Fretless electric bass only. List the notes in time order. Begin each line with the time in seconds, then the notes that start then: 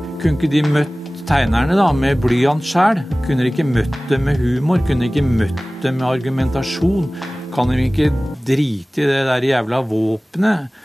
1.28 G1
1.47 C2
1.89 C2
2.11 G1
3.75 A#1
4.16 A#1
4.76 F1
5.17 F1
5.39 F2
7.64 G1
8.05 C2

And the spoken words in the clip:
Kunne ikke de møtt tegnerne da med blyant sjæl? Kunne de ikke møtt dem med humor? Kunne de ikke møtt dem med argumentasjon? Kan de ikke drite i det der jævla våpenet?